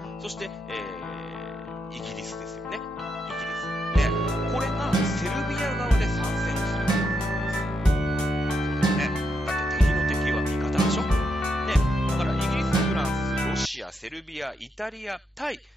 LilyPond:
<<
  \new Staff \with { instrumentName = "Lead electric guitar" } { \time 6/8 \key a \dorian \tempo 4. = 62 r2. | r4. e''8 d''4 | cis''8 e''4 g''4 fis''8 | g''4. a''4 r8 |
fis''8 fis''8 g''8 a''8 c'''8 a''8 | a''4 r8 e''8 d''4 | c''8 e''4 g''4 fis''8 | }
  \new Staff \with { instrumentName = "Clean electric guitar" } { \clef bass \time 6/8 \key a \dorian a,8 a8 c'8 e8 a8 e8 | a,8 a8 c'8 e8 a8 e8 | a,8 e8 g8 cis'8 g8 e'8 | a,8 e8 g8 cis'8 g8 e'8 |
d8 d8 a8 c'8 a8 fis'8 | d8 d8 a8 c'8 a8 fis'8 | c8 e8 g8 d'8 g8 e'8 | }
  \new Staff \with { instrumentName = "Fingered electric bass" } { \clef bass \time 6/8 \key a \dorian r2. | r2. | a,,2. | a,,2. |
d,2. | d,2. | c,2. | }
  \new DrumStaff \with { instrumentName = "Drums" } \drummode { \time 6/8 r4. r4. | r4. r4. | <cymc bd>8 hh8 hh8 <hh sn>8 hh8 hh8 | <hh bd>8 hh8 hh8 <hh sn>8 hh8 hh8 |
<hh bd>8 hh8 hh8 <hh sn>8 hh8 hh8 | <hh bd>8 hh8 hh8 <hh sn>8 <hh bd>8 hh8 | <hh bd>8 hh8 hh8 <hh sn>8 hh8 hh8 | }
>>